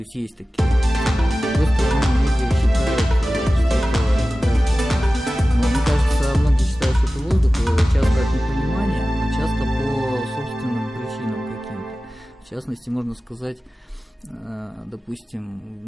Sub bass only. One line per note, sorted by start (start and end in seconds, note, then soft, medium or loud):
0.83 1.14 A1 loud
1.19 1.28 G1 medium
1.55 1.86 A1 medium
1.91 2.00 A1 loud
2.27 2.58 A1 medium
2.75 2.84 A1 medium
3.11 3.42 A1 medium
3.47 3.78 A1 loud
3.83 4.14 A1 medium
4.19 4.28 A2 medium
4.67 4.98 A1 loud
5.03 5.12 G1 medium
5.39 5.70 A1 loud
5.75 5.84 A1 loud
6.11 6.42 A1 medium
6.59 6.68 A1 medium
6.95 7.26 A1 medium
7.31 7.62 G1 medium
7.67 7.98 E2 loud
8.03 9.67 A1 loud